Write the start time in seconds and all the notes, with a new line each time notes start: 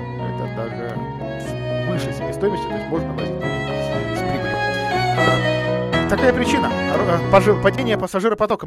Already playing: B1 B4
0.18 F#3 A#3 F#4 A#4 D#5
0.44 G#3 G#4
0.69 F#3 F#4 D#5
0.95 C#2 A#3 A#4
1.20 A#3 C#4 E4 C#5 E5
1.45 B1 D#4 D#5
1.70 B3 F#4 D#5
1.94 C#2 C#4 C#5
2.19 G#3 B3 E4 B4 E5
2.44 A#3 A#4
2.69 G#3 E4 G#4 E5
2.94 D#2 C4 C5
3.18 F#3 D#4 F#4 C5 D#5
3.42 C#2 E4 E5
3.67 G#3 C#4 D#4 C#5 D#5
3.92 A#1 E4 E5
4.16 F#3 C#4 F#4 C#5 F#5
4.40 G#4 G#5
4.66 F#3 C#4 C#5
4.91 B1 F#4 F#5
5.17 F#3 D#4 E4 B4 E5
5.41 D#4 D#5
5.67 F#3 D#4 B4
5.92 E2 E4 E5
6.18 G#3 B3 E4 B4
6.44 F#2 A#3 A#4
6.70 F#3 C#4 F#4 C#5
6.96 B1 B3 B4
7.23 F#3 D#4 F#4
7.77 F#3 D#4 F#4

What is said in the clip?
это даже выше себестоимости, то есть можно возить людей с прибылью. А, такая причина. Падение пассажиропотока.